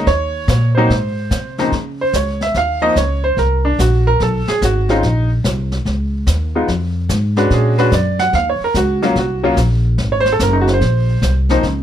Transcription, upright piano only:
0.07 C#5
0.75 F#3 A#3 C4 D#4 C5
1.59 C#2 F3 A#3 C4 D#4
2.01 C5
2.16 C#5
2.42 E5
2.57 F5
2.82 F3 A#3 C4 D#4 D#5
2.97 C#5
3.24 C5
3.39 A#4
3.65 D4
3.80 F#4
4.07 A#4
4.22 A4
4.49 G#4
4.64 F#4
4.89 G#3 C4 C#4 D#4 F4
6.55 G#3 B3 D#4 F4
7.37 G#3 C#4 D4 F#4 B4
7.53 G#4
7.78 G#3 C#4 D4 F#4 B4
7.94 D5
8.20 F#5
8.35 F5
8.49 C#5
8.64 A#4
8.77 F#4
9.02 F#3 A#3 C#4 F4
9.18 F#4
9.43 F#3 A#3 C#4 F4
10.12 C#5
10.20 C5
10.32 A4
10.43 A#4
10.53 D#4
10.61 F#4
10.73 C5
11.50 F3 A#3 C4 D#4

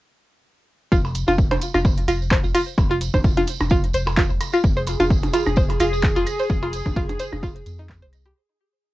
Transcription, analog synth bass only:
0.92 F1
1.28 F1
1.74 F1
2.08 F1
2.44 F1
2.78 F1
3.14 F1
3.60 F1
3.94 F1
4.30 F1
4.64 F1
5.00 F1
5.46 F1
5.80 F1
6.16 F1
6.50 F1
6.86 F1
7.33 F1
7.66 F2
8.02 C2

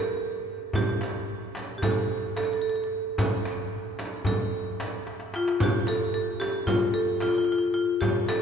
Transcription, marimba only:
Already playing: A4
0.76 G4
1.78 G4
1.83 A4
2.37 A4
2.45 A4
2.53 A4
2.62 A4
2.70 A4
2.76 A4
2.84 A4
3.19 A4
4.27 A4
5.36 F4
5.63 G4
5.88 A4
6.14 A4
6.40 G4
6.67 F4
6.94 A4
7.22 F4
7.31 F4
7.38 F4
7.45 F4
7.52 F4
7.58 F4
7.74 F4
8.01 G4
8.29 A4

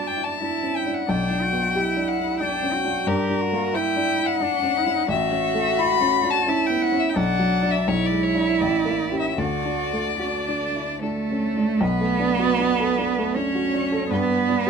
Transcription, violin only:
0.07 G5
0.24 A5
0.76 G5
0.94 F#5
1.09 G5
2.08 F#5
2.39 G5
3.08 A#4
3.75 G5
4.26 F#5
5.11 E5
5.79 B5
6.31 A5
6.66 G5
6.82 F#5
7.00 E5
7.09 G5
7.17 F#5
7.71 E5
7.88 C#5
8.06 D5
8.23 C#5
8.60 D5
9.19 E5
9.29 E5
9.38 D5
11.03 A4
11.82 B4
13.36 C#5
14.10 B4

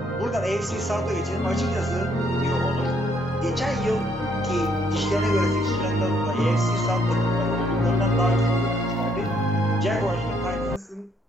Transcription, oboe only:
0.00 C5
0.69 A#4
1.04 G#4
1.38 C#5
1.74 C5
2.11 A#4
2.46 G#4
2.82 C5
3.15 G#4
3.50 A#4
4.20 C5
4.96 A#4
6.37 D#5
7.07 C#5
7.78 C5
8.12 A#4
8.47 C#5
9.18 C5
9.93 A#4
10.31 G#4
10.71 G4

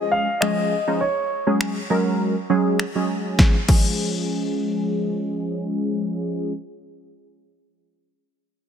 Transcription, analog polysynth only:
Already playing: F3 G#3 C#4 G#4
0.42 F3 G#3 C#4 G#4
0.87 F3 G#3 C#4 D#4
1.47 F#3 G#3 C#4 G#4
1.90 F#3 G#3 C#4 A#4
2.50 F#3 G#3 C#4 G#4
2.95 F#3 G#3 C#4 G#4
3.39 F3 G#3 C#4 G#4
3.69 F3 G#3 C#4 G#4

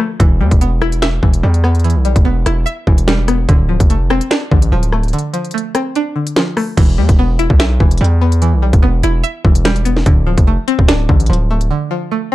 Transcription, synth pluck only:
Already playing: D3 F3 C4 D4
0.00 A3
0.20 E3
0.41 G3
0.61 B3
0.82 E4
1.02 E5
1.23 E3
1.43 G3
1.64 B3
1.84 E3
2.05 G3
2.25 B3
2.46 E4
2.66 E5
2.87 E3
3.08 G3
3.28 B3
3.49 D3
3.69 F3
3.90 A3
4.10 C4
4.31 D4
4.52 D3
4.72 F3
4.93 A3
5.13 D3
5.33 F3
5.54 A3
5.75 C4
5.96 D4
6.16 D3
6.37 F3
6.57 A3
6.77 E3
6.98 G3
7.19 B3
7.39 E4
7.60 E5
7.81 E3
8.01 G3
8.21 B3
8.42 E3
8.62 G3
8.83 B3
9.03 E4
9.23 E5
9.45 E3
9.65 G3
9.85 B3
10.06 D3
10.27 F3
10.47 A3
10.68 C4
10.88 D4
11.09 D3
11.30 F3
11.51 A3
11.71 D3
11.91 F3
12.11 A3

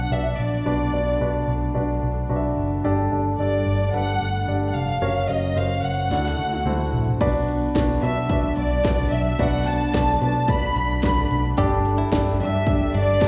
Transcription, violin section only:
Already playing: F#5
0.12 E5
0.40 D5
3.40 D5
3.94 F#5
4.68 F#5
4.76 F5
5.30 D#5
5.57 F5
5.84 F#5
8.03 E5
8.58 D5
9.13 E5
9.41 F#5
9.68 A5
10.23 A5
10.50 B5
11.05 B5
12.42 E5
12.97 D5

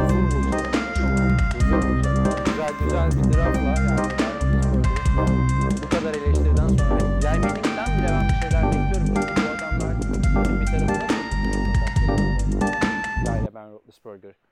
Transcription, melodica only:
0.09 C5
0.52 D#5
0.74 F5
1.54 F5
1.60 D#5
2.03 D5
2.47 C5
3.33 D#5
3.55 G5
3.76 F5
3.98 D#5
4.19 D5
4.84 C5
6.78 D5
7.21 D#5
7.43 F5
7.65 G5
8.51 G5
9.16 F5
10.24 F5
10.67 G5
10.88 A5
11.10 A#5
11.96 A#5
12.61 A5

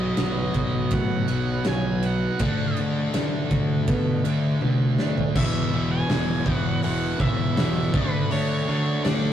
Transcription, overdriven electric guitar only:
Already playing: B2 F#3 B3
2.40 D3 A3 D4
5.36 E2 B2 E3
5.73 E2 B2 E3
6.09 E2 B2 E3
6.46 E2 B2 E3
6.84 E2 B2 E3
7.21 E2 B2 E3
7.57 E2 B2 E3
7.94 D3 A3 D4
8.31 D3 A3 D4
8.68 D3 A3 D4
9.05 D3 A3 D4

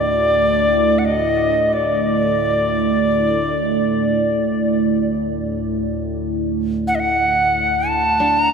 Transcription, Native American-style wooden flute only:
Already playing: D5
0.99 F#5
1.05 D#5
1.73 D5
6.88 F#5
6.95 D#5
7.00 F#5
7.88 A5

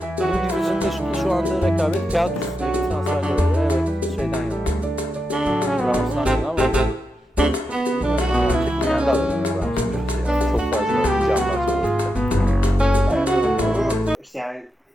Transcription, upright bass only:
Already playing: E2
0.32 B1
0.81 C#2
1.61 F#2
2.09 B1
2.90 F#2
3.38 E2
4.18 A1
4.67 D2
5.46 A1
5.94 A1
6.25 A1
6.57 A1
6.73 A1
7.37 D2
8.01 B1
8.49 C#2
9.29 F#2
9.61 C#2
9.77 B1
10.56 D2
11.04 C#2
11.83 G#1
12.15 G#1
12.31 F#1
13.10 C#2
13.58 A1

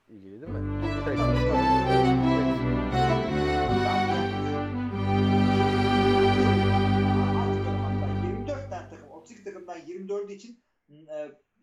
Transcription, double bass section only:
0.46 G1
1.17 B1
1.52 C2
2.57 B1
2.93 C2
3.30 D2
3.70 G1
4.95 G1

